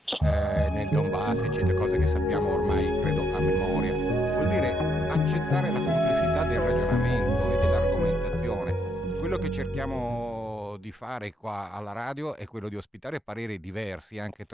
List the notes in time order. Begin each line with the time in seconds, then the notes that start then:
0.21 D#1 D#2 G#3 D#5 G#5
0.38 C#4
0.56 D#2
0.71 F#4
0.92 D#3 A#4
1.12 A#4
1.27 A#2
1.62 F#2 F#4
1.98 D#2
2.32 D#3 G#4
2.68 D#2
3.03 D#2 A#4
3.39 D#2
3.74 D#3
4.09 A#2 D#5
4.44 F#2
4.80 D#3
5.15 D#3
5.51 C#3
5.86 E1 E2 E5
6.21 E2
6.57 E3 B4
6.92 B2
7.13 B4
7.27 G#2 C#5
7.62 E2
7.98 E3 B4
8.33 E2
8.68 F#1 F#2 A#4
9.04 F#2
9.39 F#3
9.69 A#4
9.75 C#3
10.10 A#2
10.45 A#2
10.80 C#3
11.16 C#3